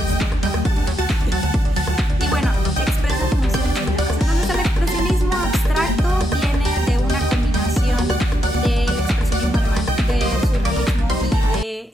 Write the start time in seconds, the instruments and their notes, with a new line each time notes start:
Already playing: ambient pad D#3 G3 A#3 G4
0.00 supersaw synth D#5 G5, synth pluck G6
0.10 analog synth bass D#2, synth arpeggio sound D3, open hi-hat
0.21 synth arpeggio sound D4, kick, clap, closed hi-hat, ride
0.32 analog synth bass D#2, synth arpeggio sound D4, cross-stick, closed hi-hat
0.43 analog synth bass D#2, synth arpeggio sound G3, supersaw synth D#5 G5, synth pluck G6, open hi-hat, ride
0.54 analog synth bass D#2, synth arpeggio sound F#3, cross-stick, closed hi-hat
0.65 ambient pad D3 F#3 A3 F#4, synth arpeggio sound F#3, supersaw synth F#5 A5, synth pluck A6, kick, closed hi-hat, ride
0.76 analog synth bass D2, synth arpeggio sound D4, closed hi-hat
0.87 analog synth bass D#2, synth arpeggio sound F#3, open hi-hat, ride
0.98 analog synth bass D2, synth arpeggio sound F#4, supersaw synth F#5 A5, synth pluck A6, closed hi-hat
1.10 synth arpeggio sound F#4, kick, clap, closed hi-hat, ride
1.21 analog synth bass D2, synth arpeggio sound D4, closed hi-hat
1.32 analog synth bass D2, synth arpeggio sound F#3, supersaw synth F#5 A5, synth pluck A6, open hi-hat, ride
1.43 analog synth bass D2, synth arpeggio sound F#3, closed hi-hat
1.54 synth arpeggio sound D4, kick, closed hi-hat, ride
1.65 analog synth bass C2, synth arpeggio sound D4, closed hi-hat
1.76 analog synth bass D2, synth arpeggio sound F#3, supersaw synth F#5 A5, synth pluck A6, open hi-hat, ride
1.87 analog synth bass D2, synth arpeggio sound F#3, cross-stick, closed hi-hat
1.98 synth arpeggio sound F#4, kick, clap, closed hi-hat, ride
2.10 analog synth bass D2, synth arpeggio sound D4, closed hi-hat
2.21 analog synth bass D2, synth arpeggio sound F#4, supersaw synth F#5 A5, synth pluck A6, open hi-hat, ride
2.32 analog synth bass D2, synth arpeggio sound F#3, cross-stick, closed hi-hat
2.43 ambient pad C4 G4, synth arpeggio sound D4, supersaw synth D#5 G5, synth pluck G6, kick, closed hi-hat, ride
2.54 analog synth bass C2, synth arpeggio sound G3, closed hi-hat
2.65 analog synth bass D2, synth arpeggio sound G3, open hi-hat, ride
2.76 analog synth bass C2, synth arpeggio sound D3, supersaw synth D#5 G5, synth pluck G6, closed hi-hat
2.87 synth arpeggio sound D4, kick, clap, closed hi-hat, ride
2.98 analog synth bass C2, synth arpeggio sound D4, closed hi-hat
3.09 analog synth bass C2, synth arpeggio sound G4, supersaw synth C5 A5, synth pluck A6, cross-stick, open hi-hat, ride
3.21 analog synth bass C2, synth arpeggio sound F#3, closed hi-hat
3.32 synth arpeggio sound D4, kick, closed hi-hat, ride
3.43 analog synth bass D2, synth arpeggio sound G3, clap, closed hi-hat
3.54 analog synth bass D2, synth arpeggio sound C4, supersaw synth D5 G5, synth pluck G6, kick, cross-stick, open hi-hat, ride
3.65 analog synth bass D2, synth arpeggio sound D4, open hi-hat
3.76 synth arpeggio sound G3, clap, closed hi-hat, ride
3.87 analog synth bass D2, synth arpeggio sound G3, cross-stick, closed hi-hat
3.98 analog synth bass D2, synth arpeggio sound G3, supersaw synth D5 F#5, synth pluck F#6, open hi-hat, ride
4.09 analog synth bass D2, synth arpeggio sound A3, cross-stick, closed hi-hat
4.21 ambient pad D3 A3 A#3 G4, synth arpeggio sound G3, supersaw synth G5 A#5, synth pluck A#6, kick, closed hi-hat, crash
4.32 analog synth bass G1, synth arpeggio sound D4, closed hi-hat
4.43 analog synth bass A1, synth arpeggio sound G3, cross-stick, open hi-hat, ride
4.54 analog synth bass G1, synth arpeggio sound G4, supersaw synth G5 A#5, synth pluck A#6, cross-stick, closed hi-hat
4.65 synth arpeggio sound G4, kick, clap, closed hi-hat
4.76 analog synth bass G1, synth arpeggio sound D4, cross-stick, closed hi-hat
4.87 analog synth bass G1, synth arpeggio sound F#3, supersaw synth A5 C6, synth pluck C7, open hi-hat, ride
4.98 analog synth bass G1, synth arpeggio sound F#3, closed hi-hat
5.10 synth arpeggio sound D4, kick, closed hi-hat
5.21 analog synth bass D1, synth arpeggio sound D4, closed hi-hat
5.31 analog synth bass G1, synth arpeggio sound G3, supersaw synth G5 A#5, synth pluck A#6, open hi-hat, ride
5.43 analog synth bass G1, synth arpeggio sound G3, closed hi-hat
5.54 synth arpeggio sound G4, kick, clap, closed hi-hat
5.65 analog synth bass G1, synth arpeggio sound D4, cross-stick, closed hi-hat
5.76 analog synth bass G1, synth arpeggio sound G4, supersaw synth G5 A#5, synth pluck A#6, open hi-hat, ride
5.87 analog synth bass G1, synth arpeggio sound F#3, closed hi-hat
5.98 ambient pad D#3 G3, synth arpeggio sound D4, supersaw synth D#5 G5, synth pluck G6, kick, closed hi-hat
6.09 analog synth bass D#2, synth arpeggio sound G3, closed hi-hat
6.21 analog synth bass D#2, synth arpeggio sound G3, cross-stick, open hi-hat, ride
6.32 analog synth bass D#2, synth arpeggio sound D3, supersaw synth D#5 G5, synth pluck G6, cross-stick, closed hi-hat
6.43 synth arpeggio sound D4, kick, clap, closed hi-hat
6.54 analog synth bass D#2, synth arpeggio sound D4, cross-stick, closed hi-hat
6.65 analog synth bass D#2, synth arpeggio sound G4, supersaw synth G5 A#5, synth pluck A#6, open hi-hat, ride
6.76 analog synth bass D#2, synth arpeggio sound F#3, closed hi-hat
6.87 synth arpeggio sound D4, kick, closed hi-hat
6.98 analog synth bass A#1, synth arpeggio sound G3, closed hi-hat
7.10 analog synth bass D#2, synth arpeggio sound G4, supersaw synth D#5 G5, synth pluck G6, open hi-hat, ride
7.21 analog synth bass D#2, synth arpeggio sound D3, open hi-hat
7.32 synth arpeggio sound D4, kick, clap, closed hi-hat
7.43 analog synth bass D#2, synth arpeggio sound D4, closed hi-hat
7.54 analog synth bass D#2, synth arpeggio sound G3, supersaw synth D#5 G5, synth pluck G6, open hi-hat, ride
7.65 analog synth bass D#2, synth arpeggio sound F#3, closed hi-hat
7.76 ambient pad D3 F#3 A3 F#4, synth arpeggio sound F#3, supersaw synth D5 F#5, synth pluck F#6, kick, closed hi-hat
7.87 analog synth bass D2, synth arpeggio sound D4, closed hi-hat
7.98 analog synth bass D#2, synth arpeggio sound F#3, cross-stick, open hi-hat, ride
8.09 analog synth bass D2, synth arpeggio sound F#4, supersaw synth D5 F#5, synth pluck F#6, cross-stick, closed hi-hat
8.21 synth arpeggio sound F#4, kick, clap, closed hi-hat
8.32 analog synth bass D2, synth arpeggio sound D4, cross-stick, closed hi-hat
8.43 analog synth bass D2, synth arpeggio sound F#3, supersaw synth D5 F#5, synth pluck F#6, open hi-hat, ride
8.54 analog synth bass D2, synth arpeggio sound F#3, closed hi-hat
8.65 synth arpeggio sound D4, kick, closed hi-hat
8.76 analog synth bass C2, synth arpeggio sound D4, closed hi-hat
8.87 analog synth bass D2, synth arpeggio sound F#3, supersaw synth D5 F#5, synth pluck F#6, open hi-hat, ride
8.99 analog synth bass D2, synth arpeggio sound F#3, closed hi-hat
9.10 synth arpeggio sound F#4, kick, clap, closed hi-hat
9.21 analog synth bass D2, synth arpeggio sound D4, cross-stick, closed hi-hat
9.32 analog synth bass D2, synth arpeggio sound F#4, supersaw synth D5 F#5, synth pluck F#6, open hi-hat, ride
9.43 analog synth bass D2, synth arpeggio sound F#3, closed hi-hat
9.54 ambient pad D#3 G3 C4, synth arpeggio sound D4, supersaw synth D#5 G5, synth pluck G6, kick, closed hi-hat
9.65 analog synth bass C2, synth arpeggio sound G3, closed hi-hat
9.76 analog synth bass D2, synth arpeggio sound G3, cross-stick, open hi-hat, ride
9.87 analog synth bass C2, synth arpeggio sound D3, supersaw synth D#5 G5, synth pluck G6, cross-stick, closed hi-hat
9.98 synth arpeggio sound D4, kick, clap, closed hi-hat
10.10 analog synth bass C2, synth arpeggio sound D4, cross-stick, closed hi-hat
10.21 analog synth bass C2, synth arpeggio sound G4, supersaw synth C5 D#5, synth pluck D#6, open hi-hat, ride
10.32 analog synth bass C2, synth arpeggio sound F#3, closed hi-hat
10.43 synth arpeggio sound D4, kick, closed hi-hat
10.54 analog synth bass A#1, synth arpeggio sound G3, clap, closed hi-hat
10.65 analog synth bass C2, synth arpeggio sound G4, supersaw synth A#4 D5, synth pluck D6, open hi-hat, ride
10.76 analog synth bass C2, synth arpeggio sound D3, open hi-hat
10.87 synth arpeggio sound D4, kick, clap, closed hi-hat
10.98 analog synth bass C2, synth arpeggio sound D4, closed hi-hat
11.09 analog synth bass C2, synth arpeggio sound G3, supersaw synth D#4 C5, synth pluck C6, open hi-hat, ride
11.21 analog synth bass C2, synth arpeggio sound F#3, closed hi-hat
11.32 synth arpeggio sound G3, violin section A3 A4, supersaw synth G5 A#5, synth pluck A#6, kick, closed hi-hat
11.43 analog synth bass G1, synth arpeggio sound D4, closed hi-hat
11.54 analog synth bass A1, synth arpeggio sound G3, cross-stick, open hi-hat, ride